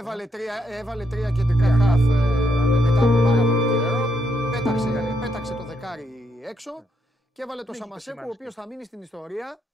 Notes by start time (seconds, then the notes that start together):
0.28 A#1 A#2 D6
1.01 D4
1.30 A4
1.76 C5
3.01 A#3
3.56 C2 C3
4.65 A3
5.03 D#4